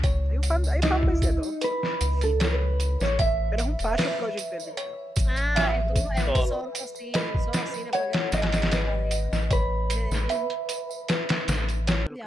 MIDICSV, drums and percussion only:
0, 0, Header, 1, 2, 480
1, 0, Start_track
1, 0, Tempo, 789474
1, 22, Time_signature, 4, 2, 24, 8
1, 7337, End_track
2, 0, Start_track
2, 0, Title_t, "Drums"
2, 22, Note_on_c, 9, 36, 90
2, 22, Note_on_c, 9, 42, 76
2, 28, Note_on_c, 9, 54, 31
2, 82, Note_off_c, 9, 36, 0
2, 83, Note_off_c, 9, 42, 0
2, 89, Note_off_c, 9, 54, 0
2, 261, Note_on_c, 9, 42, 58
2, 263, Note_on_c, 9, 54, 89
2, 321, Note_off_c, 9, 42, 0
2, 324, Note_off_c, 9, 54, 0
2, 388, Note_on_c, 9, 54, 52
2, 449, Note_off_c, 9, 54, 0
2, 499, Note_on_c, 9, 42, 83
2, 502, Note_on_c, 9, 54, 36
2, 506, Note_on_c, 9, 38, 111
2, 560, Note_off_c, 9, 42, 0
2, 563, Note_off_c, 9, 54, 0
2, 567, Note_off_c, 9, 38, 0
2, 626, Note_on_c, 9, 36, 82
2, 687, Note_off_c, 9, 36, 0
2, 741, Note_on_c, 9, 36, 83
2, 741, Note_on_c, 9, 42, 63
2, 746, Note_on_c, 9, 54, 88
2, 802, Note_off_c, 9, 36, 0
2, 802, Note_off_c, 9, 42, 0
2, 807, Note_off_c, 9, 54, 0
2, 869, Note_on_c, 9, 54, 53
2, 930, Note_off_c, 9, 54, 0
2, 982, Note_on_c, 9, 42, 80
2, 982, Note_on_c, 9, 54, 37
2, 1042, Note_off_c, 9, 42, 0
2, 1043, Note_off_c, 9, 54, 0
2, 1114, Note_on_c, 9, 38, 41
2, 1175, Note_off_c, 9, 38, 0
2, 1220, Note_on_c, 9, 54, 87
2, 1221, Note_on_c, 9, 42, 66
2, 1281, Note_off_c, 9, 54, 0
2, 1282, Note_off_c, 9, 42, 0
2, 1346, Note_on_c, 9, 42, 42
2, 1349, Note_on_c, 9, 54, 50
2, 1406, Note_off_c, 9, 42, 0
2, 1410, Note_off_c, 9, 54, 0
2, 1460, Note_on_c, 9, 42, 82
2, 1467, Note_on_c, 9, 38, 112
2, 1467, Note_on_c, 9, 54, 36
2, 1520, Note_off_c, 9, 42, 0
2, 1528, Note_off_c, 9, 38, 0
2, 1528, Note_off_c, 9, 54, 0
2, 1701, Note_on_c, 9, 42, 63
2, 1706, Note_on_c, 9, 54, 82
2, 1762, Note_off_c, 9, 42, 0
2, 1766, Note_off_c, 9, 54, 0
2, 1826, Note_on_c, 9, 54, 52
2, 1833, Note_on_c, 9, 38, 41
2, 1887, Note_off_c, 9, 54, 0
2, 1893, Note_off_c, 9, 38, 0
2, 1939, Note_on_c, 9, 42, 78
2, 1940, Note_on_c, 9, 36, 99
2, 1943, Note_on_c, 9, 54, 35
2, 2000, Note_off_c, 9, 42, 0
2, 2001, Note_off_c, 9, 36, 0
2, 2004, Note_off_c, 9, 54, 0
2, 2179, Note_on_c, 9, 42, 64
2, 2185, Note_on_c, 9, 54, 73
2, 2240, Note_off_c, 9, 42, 0
2, 2246, Note_off_c, 9, 54, 0
2, 2305, Note_on_c, 9, 42, 42
2, 2312, Note_on_c, 9, 54, 47
2, 2366, Note_off_c, 9, 42, 0
2, 2373, Note_off_c, 9, 54, 0
2, 2419, Note_on_c, 9, 46, 78
2, 2423, Note_on_c, 9, 54, 37
2, 2426, Note_on_c, 9, 38, 109
2, 2480, Note_off_c, 9, 46, 0
2, 2484, Note_off_c, 9, 54, 0
2, 2487, Note_off_c, 9, 38, 0
2, 2660, Note_on_c, 9, 42, 56
2, 2668, Note_on_c, 9, 54, 87
2, 2721, Note_off_c, 9, 42, 0
2, 2728, Note_off_c, 9, 54, 0
2, 2795, Note_on_c, 9, 54, 48
2, 2855, Note_off_c, 9, 54, 0
2, 2901, Note_on_c, 9, 54, 31
2, 2902, Note_on_c, 9, 42, 82
2, 2962, Note_off_c, 9, 54, 0
2, 2963, Note_off_c, 9, 42, 0
2, 3136, Note_on_c, 9, 54, 94
2, 3141, Note_on_c, 9, 36, 94
2, 3141, Note_on_c, 9, 42, 63
2, 3196, Note_off_c, 9, 54, 0
2, 3201, Note_off_c, 9, 42, 0
2, 3202, Note_off_c, 9, 36, 0
2, 3260, Note_on_c, 9, 54, 43
2, 3267, Note_on_c, 9, 42, 41
2, 3321, Note_off_c, 9, 54, 0
2, 3327, Note_off_c, 9, 42, 0
2, 3381, Note_on_c, 9, 42, 82
2, 3384, Note_on_c, 9, 54, 32
2, 3389, Note_on_c, 9, 38, 110
2, 3442, Note_off_c, 9, 42, 0
2, 3445, Note_off_c, 9, 54, 0
2, 3450, Note_off_c, 9, 38, 0
2, 3621, Note_on_c, 9, 36, 96
2, 3621, Note_on_c, 9, 42, 67
2, 3623, Note_on_c, 9, 54, 84
2, 3682, Note_off_c, 9, 36, 0
2, 3682, Note_off_c, 9, 42, 0
2, 3684, Note_off_c, 9, 54, 0
2, 3750, Note_on_c, 9, 54, 49
2, 3755, Note_on_c, 9, 38, 53
2, 3811, Note_off_c, 9, 54, 0
2, 3816, Note_off_c, 9, 38, 0
2, 3862, Note_on_c, 9, 36, 96
2, 3862, Note_on_c, 9, 42, 72
2, 3862, Note_on_c, 9, 54, 38
2, 3922, Note_off_c, 9, 36, 0
2, 3923, Note_off_c, 9, 42, 0
2, 3923, Note_off_c, 9, 54, 0
2, 4103, Note_on_c, 9, 42, 66
2, 4106, Note_on_c, 9, 54, 83
2, 4164, Note_off_c, 9, 42, 0
2, 4167, Note_off_c, 9, 54, 0
2, 4229, Note_on_c, 9, 54, 49
2, 4290, Note_off_c, 9, 54, 0
2, 4340, Note_on_c, 9, 42, 83
2, 4347, Note_on_c, 9, 38, 109
2, 4348, Note_on_c, 9, 54, 37
2, 4401, Note_off_c, 9, 42, 0
2, 4408, Note_off_c, 9, 38, 0
2, 4409, Note_off_c, 9, 54, 0
2, 4465, Note_on_c, 9, 36, 85
2, 4526, Note_off_c, 9, 36, 0
2, 4579, Note_on_c, 9, 42, 68
2, 4582, Note_on_c, 9, 54, 84
2, 4586, Note_on_c, 9, 38, 91
2, 4640, Note_off_c, 9, 42, 0
2, 4643, Note_off_c, 9, 54, 0
2, 4647, Note_off_c, 9, 38, 0
2, 4706, Note_on_c, 9, 54, 46
2, 4766, Note_off_c, 9, 54, 0
2, 4820, Note_on_c, 9, 42, 58
2, 4825, Note_on_c, 9, 54, 33
2, 4881, Note_off_c, 9, 42, 0
2, 4886, Note_off_c, 9, 54, 0
2, 4944, Note_on_c, 9, 42, 74
2, 4952, Note_on_c, 9, 38, 100
2, 5005, Note_off_c, 9, 42, 0
2, 5012, Note_off_c, 9, 38, 0
2, 5059, Note_on_c, 9, 54, 74
2, 5060, Note_on_c, 9, 42, 62
2, 5067, Note_on_c, 9, 38, 86
2, 5120, Note_off_c, 9, 54, 0
2, 5121, Note_off_c, 9, 42, 0
2, 5121, Note_on_c, 9, 42, 66
2, 5128, Note_off_c, 9, 38, 0
2, 5128, Note_on_c, 9, 38, 86
2, 5182, Note_off_c, 9, 42, 0
2, 5183, Note_on_c, 9, 42, 67
2, 5189, Note_off_c, 9, 38, 0
2, 5190, Note_on_c, 9, 38, 86
2, 5193, Note_on_c, 9, 54, 46
2, 5242, Note_off_c, 9, 42, 0
2, 5242, Note_on_c, 9, 42, 66
2, 5249, Note_off_c, 9, 38, 0
2, 5249, Note_on_c, 9, 38, 84
2, 5254, Note_off_c, 9, 54, 0
2, 5299, Note_off_c, 9, 42, 0
2, 5299, Note_on_c, 9, 42, 85
2, 5303, Note_on_c, 9, 54, 33
2, 5306, Note_off_c, 9, 38, 0
2, 5306, Note_on_c, 9, 38, 114
2, 5360, Note_off_c, 9, 42, 0
2, 5363, Note_off_c, 9, 54, 0
2, 5367, Note_off_c, 9, 38, 0
2, 5539, Note_on_c, 9, 42, 71
2, 5541, Note_on_c, 9, 54, 82
2, 5599, Note_off_c, 9, 42, 0
2, 5602, Note_off_c, 9, 54, 0
2, 5671, Note_on_c, 9, 54, 45
2, 5672, Note_on_c, 9, 38, 47
2, 5732, Note_off_c, 9, 54, 0
2, 5733, Note_off_c, 9, 38, 0
2, 5779, Note_on_c, 9, 42, 75
2, 5780, Note_on_c, 9, 36, 102
2, 5782, Note_on_c, 9, 54, 35
2, 5840, Note_off_c, 9, 42, 0
2, 5841, Note_off_c, 9, 36, 0
2, 5843, Note_off_c, 9, 54, 0
2, 6019, Note_on_c, 9, 42, 74
2, 6022, Note_on_c, 9, 54, 79
2, 6080, Note_off_c, 9, 42, 0
2, 6083, Note_off_c, 9, 54, 0
2, 6149, Note_on_c, 9, 54, 49
2, 6152, Note_on_c, 9, 38, 40
2, 6210, Note_off_c, 9, 54, 0
2, 6213, Note_off_c, 9, 38, 0
2, 6258, Note_on_c, 9, 42, 60
2, 6268, Note_on_c, 9, 54, 35
2, 6319, Note_off_c, 9, 42, 0
2, 6328, Note_off_c, 9, 54, 0
2, 6384, Note_on_c, 9, 42, 35
2, 6445, Note_off_c, 9, 42, 0
2, 6498, Note_on_c, 9, 42, 73
2, 6502, Note_on_c, 9, 54, 80
2, 6559, Note_off_c, 9, 42, 0
2, 6562, Note_off_c, 9, 54, 0
2, 6631, Note_on_c, 9, 54, 45
2, 6692, Note_off_c, 9, 54, 0
2, 6740, Note_on_c, 9, 42, 75
2, 6743, Note_on_c, 9, 54, 35
2, 6747, Note_on_c, 9, 38, 100
2, 6800, Note_off_c, 9, 42, 0
2, 6804, Note_off_c, 9, 54, 0
2, 6808, Note_off_c, 9, 38, 0
2, 6865, Note_on_c, 9, 42, 81
2, 6872, Note_on_c, 9, 38, 106
2, 6925, Note_off_c, 9, 42, 0
2, 6933, Note_off_c, 9, 38, 0
2, 6979, Note_on_c, 9, 42, 76
2, 6982, Note_on_c, 9, 54, 89
2, 6987, Note_on_c, 9, 38, 104
2, 7040, Note_off_c, 9, 42, 0
2, 7043, Note_off_c, 9, 54, 0
2, 7048, Note_off_c, 9, 38, 0
2, 7105, Note_on_c, 9, 42, 44
2, 7111, Note_on_c, 9, 54, 44
2, 7165, Note_off_c, 9, 42, 0
2, 7171, Note_off_c, 9, 54, 0
2, 7219, Note_on_c, 9, 42, 88
2, 7220, Note_on_c, 9, 54, 35
2, 7227, Note_on_c, 9, 38, 115
2, 7280, Note_off_c, 9, 42, 0
2, 7281, Note_off_c, 9, 54, 0
2, 7287, Note_off_c, 9, 38, 0
2, 7337, End_track
0, 0, End_of_file